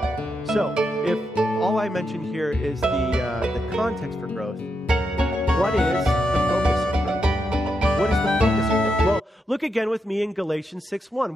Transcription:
0.00 0.14 B2 medium
0.00 0.18 F#5 medium
0.00 bombo low medium
0.04 0.18 D5 medium
0.17 0.76 D3 medium
0.48 0.76 A3 soft
0.48 0.76 B4 medium
0.48 0.78 E5 medium
0.76 1.06 D3 soft
0.76 1.05 A4 medium
0.76 1.07 D5 medium
1.07 1.35 A3 soft
1.07 1.34 F#4 medium
1.07 1.37 B4 medium
1.35 2.50 A2 medium
1.35 2.21 A4 medium
1.35 2.21 D5 soft
1.65 1.94 A3 soft
1.95 2.24 D3 medium
2.24 2.53 A3 soft
2.52 3.13 B2 medium
2.52 bombo low medium
2.83 3.12 F#3 soft
2.83 3.10 B4 medium
2.83 3.14 E5 medium
2.83 bombo rim soft
2.83 bombo low soft
2.98 bombo low soft
3.12 3.42 B2 soft
3.12 3.40 B4 medium
3.12 3.43 D5 medium
3.12 bombo low medium
3.42 3.71 F#3 soft
3.42 3.70 F#4 medium
3.42 3.73 B4 medium
3.42 bombo rim soft
3.42 bombo low soft
3.56 bombo low soft
3.72 4.86 F#2 medium
3.72 4.56 F#4 medium
3.72 4.57 A#4 medium
4.01 4.30 C#3 soft
4.29 4.58 A#3 soft
4.59 4.88 C#3 soft
4.89 5.46 F#2 medium
4.89 5.17 A#4 medium
4.89 5.18 C#5 medium
4.89 5.18 F#5 loud
4.89 bombo low medium
5.18 5.65 F#3 medium
5.18 5.65 A#3 soft
5.18 5.66 C#4 medium
5.18 5.33 A#4 medium
5.18 5.33 C#5 medium
5.18 5.31 F#5 medium
5.18 bombo low medium
5.33 5.48 C#5 soft
5.33 5.48 F#5 medium
5.47 6.04 C#3 medium
5.47 5.75 A#4 medium
5.47 5.62 C#5 medium
5.47 5.76 C#5 medium
5.47 5.77 F#5 medium
5.47 bombo low medium
5.63 5.78 E5 medium
5.76 6.01 F#3 medium
5.76 6.01 A#3 soft
5.76 6.01 C#4 medium
5.76 5.92 A#4 medium
5.76 5.91 C#5 medium
5.76 5.91 F#5 loud
5.76 5.90 F#5 medium
5.76 bombo low medium
5.91 6.07 C#5 medium
5.91 6.00 E5 loud
5.91 6.05 F#5 medium
6.05 6.63 B2 medium
6.05 6.34 B4 medium
6.05 6.34 D5 medium
6.05 6.91 D5 medium
6.05 6.34 F#5 medium
6.05 bombo low medium
6.35 6.83 F#3 medium
6.35 6.82 B3 soft
6.35 6.83 D4 medium
6.35 6.50 B4 medium
6.35 6.49 D5 medium
6.35 6.48 F#5 medium
6.35 bombo low medium
6.49 6.63 D5 soft
6.49 6.64 F#5 medium
6.64 7.22 F#2 medium
6.64 6.92 B4 medium
6.64 6.92 D5 medium
6.64 6.93 F#5 medium
6.64 bombo low medium
6.93 7.17 F#3 medium
6.93 7.18 B3 soft
6.93 7.18 D4 medium
6.93 7.08 B4 medium
6.93 7.07 D5 medium
6.93 7.06 F#5 medium
6.93 bombo low medium
7.08 7.22 D5 medium
7.08 7.23 F#5 medium
7.23 7.81 G2 medium
7.23 7.53 G4 medium
7.23 7.51 B4 medium
7.23 7.51 D5 medium
7.23 7.50 G5 medium
7.23 7.52 B5 loud
7.23 bombo low medium
7.52 8.00 G3 medium
7.52 8.00 B3 soft
7.52 8.00 D4 medium
7.52 7.67 B4 medium
7.52 7.66 D5 medium
7.52 7.67 G5 medium
7.52 7.65 B5 medium
7.52 bombo low medium
7.66 7.81 B4 soft
7.66 7.81 D5 medium
7.66 7.81 B5 medium
7.81 8.39 D3 medium
7.81 8.11 G4 medium
7.81 8.10 B4 medium
7.81 8.10 D5 medium
7.81 7.98 D5 medium
7.81 8.09 G5 medium
7.81 8.11 B5 medium
7.81 bombo low medium
7.98 8.11 E5 medium
8.11 8.35 G3 medium
8.11 8.35 B3 soft
8.11 8.36 D4 medium
8.11 8.26 B4 medium
8.11 8.25 D5 medium
8.11 8.25 F#5 loud
8.11 8.26 G5 medium
8.11 8.24 B5 medium
8.11 bombo low medium
8.26 8.41 B4 soft
8.26 8.40 D5 medium
8.26 8.40 G5 loud
8.26 8.41 B5 medium
8.40 8.97 A2 medium
8.40 8.69 E4 medium
8.40 8.69 A4 medium
8.40 8.70 C#5 medium
8.40 8.68 E5 medium
8.40 9.20 E5 loud
8.40 8.69 A5 medium
8.40 bombo low medium
8.69 9.16 A3 medium
8.69 9.17 C#4 soft
8.69 8.85 E4 medium
8.69 9.17 E4 medium
8.69 8.85 A4 medium
8.69 8.84 E5 medium
8.69 8.84 A5 medium
8.85 8.98 E4 soft
8.85 8.98 A4 medium
8.85 8.99 A5 medium
8.98 9.20 E2 medium
8.98 9.20 E4 medium
8.98 9.20 A4 medium
8.98 9.20 C#5 medium
8.98 9.20 E5 medium
8.98 9.20 A5 medium
8.98 bombo low medium

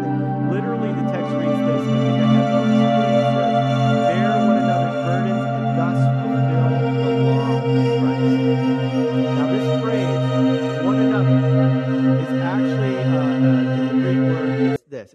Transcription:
0.00 14.76 C3 medium
0.00 5.40 A3 medium
0.00 0.20 D4 medium
0.00 0.39 G5 medium
0.09 5.39 D5 medium
1.19 7.02 F5 medium
5.74 12.07 A#4 medium
6.49 14.76 C4 medium
8.12 12.06 D#5 medium
13.32 14.76 A4 medium
14.14 14.76 F5 medium

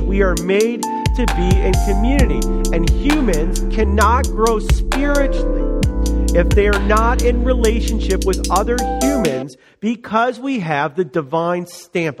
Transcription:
0.00 0.34 G1 loud
0.00 2.15 A#3 medium
0.00 2.15 C4 medium
0.00 2.16 D4 medium
0.00 2.16 F4 medium
0.00 2.20 A4 medium
0.00 2.21 B4 medium
0.37 closed hi-hat medium
0.60 closed hi-hat medium
0.83 1.25 A5 medium
0.83 closed hi-hat medium
1.06 1.50 G1 loud
1.06 kick loud
1.06 closed hi-hat soft
1.28 1.71 G5 medium
1.28 clap loud
1.28 closed hi-hat medium
1.51 1.73 G1 loud
1.51 kick medium
1.51 closed hi-hat medium
1.74 2.18 G1 loud
1.74 2.16 F5 medium
1.74 kick medium
1.74 open hi-hat medium
2.17 2.85 D1 loud
2.17 5.78 G3 medium
2.17 4.88 C4 medium
2.17 4.88 E4 medium
2.17 4.89 F4 medium
2.17 kick loud
2.17 closed hi-hat medium
2.22 4.89 A4 medium
2.42 closed hi-hat medium
2.65 closed hi-hat medium
2.87 3.81 D1 loud
2.87 kick medium
2.87 closed hi-hat medium
3.11 clap loud
3.11 closed hi-hat medium
3.33 closed hi-hat medium
3.56 closed hi-hat medium
3.79 4.26 D2 loud
4.01 closed hi-hat medium
4.24 4.68 D1 loud
4.24 closed hi-hat medium
4.47 closed hi-hat medium
4.70 5.79 D1 loud
4.70 kick loud
4.70 closed hi-hat soft
4.92 5.14 F4 medium
4.92 5.14 D5 medium
4.92 clap loud
4.92 closed hi-hat medium
5.15 5.37 E4 medium
5.15 5.37 C5 medium
5.15 closed hi-hat medium
5.38 5.60 D4 medium
5.38 5.59 B4 medium
5.60 5.87 C4 medium
5.60 6.03 A4 medium
5.81 6.49 A1 loud
5.81 8.51 G3 medium
5.81 5.89 B3 medium
5.81 8.52 D4 medium
5.81 8.07 E4 medium
5.81 kick loud
5.81 closed hi-hat medium
5.85 8.54 C4 medium
5.85 8.07 B4 medium
6.06 closed hi-hat medium
6.28 closed hi-hat medium
6.51 9.20 A1 loud
6.51 kick medium
6.51 cross-stick medium
6.51 closed hi-hat medium
6.74 clap loud
6.74 closed hi-hat medium
6.97 closed hi-hat medium
7.19 closed hi-hat medium
7.65 closed hi-hat medium
7.88 closed hi-hat medium
8.10 closed hi-hat soft
8.22 closed hi-hat medium
8.33 closed hi-hat medium
8.44 closed hi-hat medium
8.56 closed hi-hat medium
8.78 9.01 B4 medium
8.78 9.00 G5 medium
8.78 closed hi-hat medium
9.01 9.23 G4 medium
9.01 9.23 E5 medium
9.01 open hi-hat medium
9.25 9.43 E4 medium
9.25 snare loud

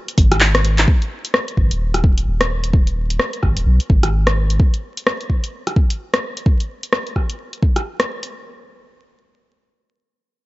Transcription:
0.08 closed hi-hat soft
0.18 0.86 G#1 medium
0.18 kick loud
0.18 open hi-hat medium
0.32 cross-stick medium
0.32 closed hi-hat medium
0.40 clap loud
0.55 cross-stick loud
0.55 closed hi-hat soft
0.65 open hi-hat medium
0.78 clap medium
0.78 closed hi-hat medium
0.88 kick loud
1.02 closed hi-hat soft
1.25 closed hi-hat medium
1.34 cross-stick loud
1.48 closed hi-hat soft
1.57 1.70 G#1 loud
1.57 kick medium
1.71 2.26 D#1 medium
1.71 closed hi-hat medium
1.94 cross-stick soft
1.94 closed hi-hat soft
2.04 kick loud
2.18 closed hi-hat medium
2.27 3.19 D#1 medium
2.41 cross-stick loud
2.41 closed hi-hat soft
2.64 closed hi-hat medium
2.73 kick loud
2.87 closed hi-hat soft
3.10 closed hi-hat medium
3.20 cross-stick loud
3.33 closed hi-hat soft
3.43 3.56 G#1 loud
3.43 kick medium
3.43 cross-stick soft
3.57 3.65 D#1 medium
3.57 closed hi-hat medium
3.66 3.79 B1 medium
3.80 closed hi-hat soft
3.90 4.58 G#1 medium
3.90 kick loud
4.03 cross-stick medium
4.03 closed hi-hat medium
4.27 cross-stick loud
4.27 closed hi-hat soft
4.50 closed hi-hat medium
4.60 kick loud
4.74 closed hi-hat soft
4.97 closed hi-hat medium
5.07 cross-stick loud
5.21 closed hi-hat soft
5.30 kick medium
5.44 closed hi-hat medium
5.67 cross-stick soft
5.67 closed hi-hat soft
5.76 kick loud
5.90 closed hi-hat medium
6.14 cross-stick loud
6.14 closed hi-hat soft
6.37 closed hi-hat medium
6.46 kick loud
6.60 closed hi-hat soft
6.83 closed hi-hat medium
6.93 cross-stick loud
7.07 closed hi-hat soft
7.16 kick medium
7.16 cross-stick soft
7.30 closed hi-hat soft
7.53 closed hi-hat soft
7.62 kick medium
7.76 cross-stick medium
7.76 closed hi-hat soft
8.00 cross-stick loud
8.00 closed hi-hat soft
8.23 closed hi-hat soft

